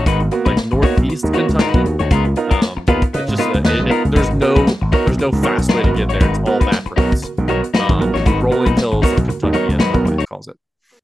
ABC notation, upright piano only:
X:1
M:4/4
L:1/16
Q:"Swing 16ths" 1/4=117
K:G#dor
V:1 name="Upright piano"
[G,,D,] [B,F] [A,B,F] z3 [A,B,F] z [B,F] [G,,D,] [A,B,F] z [G,,D,] [A,B,F] [B,F] z | [C,G,] [EA] [B,DEA] z3 [B,DEA] z [EA] [C,G,] [B,DEA] z [EA] [C,G,] [B,DEA] z | [G,,D,] [FA] [B,FA] z3 [B,FA] z [FA] [G,,D,] [B,FA] z [G,,D,] [B,FA] [FA] z | [G,,D,] [FA] [B,FA] z3 [B,FA] z [FA] [G,,D,] [B,FA] z [FA] [G,,D,] [B,FA] z |
[G,,D,] [FA] [B,FA] z3 [B,FA] z [FA] [G,,D,] [B,FA] z [G,,D,] [B,FA] [FA] z |]